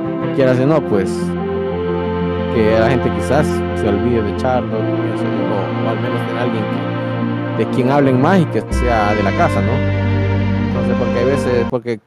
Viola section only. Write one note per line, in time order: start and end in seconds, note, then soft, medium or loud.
0.00 0.70 C4 soft
0.05 0.12 C3 soft
0.21 0.37 E3 soft
0.38 0.44 E3 soft
0.54 0.61 C3 soft
0.71 4.67 F3 soft
0.71 4.67 C4 soft
4.71 8.47 F3 soft
4.71 8.47 C4 medium
8.71 11.70 G3 soft
8.71 11.70 A#3 soft